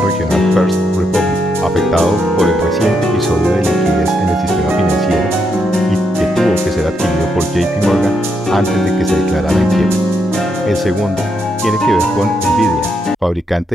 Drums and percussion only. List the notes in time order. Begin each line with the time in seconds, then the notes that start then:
0.10 shaker
0.31 shaker
0.51 shaker
0.72 shaker
0.93 shaker
1.14 shaker
1.35 shaker
1.55 shaker
1.77 shaker
1.97 shaker
2.18 shaker
2.39 shaker
2.60 shaker
2.81 shaker
3.02 shaker
3.22 shaker
3.44 shaker
3.64 shaker
3.86 shaker
4.06 shaker
4.27 shaker
4.47 shaker
4.69 shaker
4.89 shaker
5.11 shaker
5.31 shaker
5.52 shaker
5.73 shaker
5.95 shaker
6.15 shaker
6.36 shaker
6.57 shaker
6.78 shaker
6.99 shaker
7.20 shaker
7.40 shaker
7.61 shaker
7.82 shaker
8.03 shaker
8.24 shaker
8.44 shaker
8.65 shaker
8.86 shaker
9.07 shaker
9.28 shaker
9.49 shaker
9.70 shaker
9.91 shaker
10.12 shaker
10.33 shaker
10.54 shaker
10.75 shaker
10.97 shaker
11.18 shaker
11.39 shaker
11.59 shaker
11.80 shaker
12.00 shaker
12.21 shaker
12.41 shaker
12.62 shaker
12.83 shaker
13.04 shaker